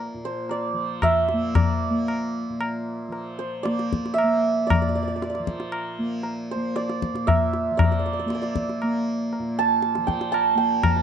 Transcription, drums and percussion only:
0.49 tabla tin
1.02 tabla na, tabla ge
1.29 tabla te
1.55 tabla na, tabla ge
2.08 tabla na
2.61 tabla na
3.12 tabla tin
3.65 tabla te
3.79 tabla te
3.93 tabla ke
4.06 tabla te
4.18 tabla na
4.70 tabla na, tabla ge
5.22 tabla te
5.35 tabla te
5.47 tabla ke
5.60 tabla te
5.72 tabla na
6.23 tabla tin
6.76 tabla te
6.89 tabla te
7.02 tabla ke
7.15 tabla te
7.28 tabla na, tabla ge
7.53 tabla te
7.79 tabla na, tabla ge
8.30 tabla te
8.43 tabla te
8.55 tabla ke
8.69 tabla te
8.82 tabla na
9.33 tabla tin
9.82 tabla te
9.95 tabla te
10.08 tabla ke
10.21 tabla te
10.34 tabla na
10.83 tabla na, tabla ge

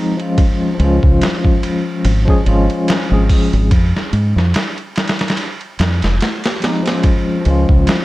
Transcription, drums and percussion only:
0.20 ride
0.38 kick, ride
0.80 ride
1.03 kick
1.21 snare, ride
1.45 kick
1.63 ride
2.05 ride
2.28 kick
2.46 ride
2.70 ride
2.88 snare, ride
3.29 kick, open hi-hat
3.53 ride
3.71 kick, ride
3.96 snare
4.13 ride
4.38 snare
4.54 snare, ride
4.78 ride
4.96 snare, ride
5.08 snare, ride
5.19 snare, ride
5.28 snare, ride
5.37 ride
5.61 ride
5.79 snare, ride
6.02 snare, ride
6.21 snare, ride
6.44 snare, ride
6.62 snare, ride
6.86 snare, ride
7.03 kick, ride
7.45 ride
7.69 kick
7.87 snare, ride

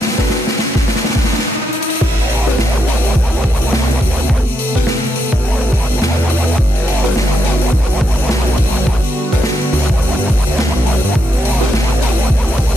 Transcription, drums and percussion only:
0.00 snare, open hi-hat
0.07 snare
0.11 snare
0.18 kick, snare, open hi-hat
0.20 snare
0.26 snare, open hi-hat
0.30 snare
0.47 snare, open hi-hat
0.58 snare, open hi-hat
0.75 kick, snare, open hi-hat
0.88 snare, open hi-hat
0.96 snare
1.04 snare, open hi-hat
1.07 snare, open hi-hat
1.10 open hi-hat
1.12 open hi-hat
1.15 kick, snare, open hi-hat
1.24 snare
1.32 snare, open hi-hat
1.39 snare
1.73 closed hi-hat
1.82 closed hi-hat
1.90 closed hi-hat
1.95 closed hi-hat
2.01 kick, crash
2.19 open hi-hat
2.29 open hi-hat
2.47 snare, open hi-hat
2.58 snare, open hi-hat
2.75 open hi-hat
2.87 snare, open hi-hat
3.04 open hi-hat
3.15 kick, open hi-hat
3.32 open hi-hat
3.44 kick, open hi-hat
3.61 open hi-hat
3.73 snare, open hi-hat
3.91 open hi-hat
4.01 kick, open hi-hat
4.19 open hi-hat
4.30 kick
4.48 open hi-hat
4.59 open hi-hat
4.75 kick, snare, open hi-hat
4.87 snare, open hi-hat
5.04 open hi-hat
5.16 open hi-hat
5.32 kick, open hi-hat
5.45 open hi-hat
5.61 open hi-hat
5.72 kick, open hi-hat
5.90 open hi-hat
6.02 snare, open hi-hat
6.19 open hi-hat
6.30 open hi-hat
6.47 open hi-hat
6.58 kick
6.75 open hi-hat
6.88 open hi-hat
7.04 snare, open hi-hat
7.16 snare, open hi-hat
7.32 open hi-hat
7.44 snare, open hi-hat
7.61 open hi-hat
7.72 kick, open hi-hat
7.90 open hi-hat
8.01 kick, open hi-hat
8.07 open hi-hat
8.11 open hi-hat
8.18 open hi-hat
8.29 snare
8.46 open hi-hat
8.57 kick, open hi-hat
8.75 open hi-hat
8.87 kick, open hi-hat
9.04 open hi-hat
9.32 kick, snare, open hi-hat
9.43 snare, open hi-hat
9.61 open hi-hat
9.73 open hi-hat
9.79 open hi-hat
9.83 open hi-hat
9.89 kick, open hi-hat
9.93 open hi-hat
9.99 open hi-hat
10.01 open hi-hat
10.18 open hi-hat
10.30 kick, open hi-hat
10.47 open hi-hat
10.58 snare, open hi-hat
10.75 open hi-hat
10.86 open hi-hat
11.05 open hi-hat
11.15 kick, open hi-hat
11.33 open hi-hat
11.45 open hi-hat
11.61 snare, open hi-hat
11.73 snare, open hi-hat
11.89 open hi-hat
12.01 snare, open hi-hat
12.19 open hi-hat
12.30 kick
12.48 open hi-hat
12.58 kick, open hi-hat

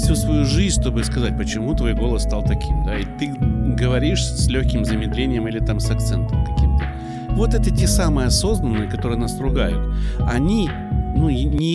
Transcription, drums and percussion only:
0.03 kick, closed hi-hat
0.51 kick, closed hi-hat
0.68 closed hi-hat
0.84 closed hi-hat
1.00 clap, closed hi-hat
1.25 cross-stick
1.48 closed hi-hat
1.96 closed hi-hat
2.45 kick, closed hi-hat
2.94 clap, closed hi-hat
3.42 kick, closed hi-hat
3.90 closed hi-hat
4.39 kick, closed hi-hat
4.55 closed hi-hat
4.71 closed hi-hat
4.88 clap, closed hi-hat
5.12 cross-stick
5.36 closed hi-hat
5.84 closed hi-hat
6.33 kick, closed hi-hat
6.57 kick
6.81 clap, closed hi-hat
7.30 closed hi-hat
7.78 kick, closed hi-hat
8.26 kick, closed hi-hat
8.75 clap, closed hi-hat
8.99 cross-stick
9.23 closed hi-hat
9.47 cross-stick
9.71 closed hi-hat
10.20 kick, closed hi-hat
10.68 clap, closed hi-hat
10.91 kick
11.16 kick, closed hi-hat, open hi-hat
11.28 closed hi-hat
11.40 closed hi-hat
11.52 closed hi-hat

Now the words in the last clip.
всю свою жизнь, чтобы сказать, почему твой голос стал таким, да, и ты говоришь с легким замедлением или там с акцентом каким-то. Вот это те самые осознанные, которые нас ругают. Они, ну, не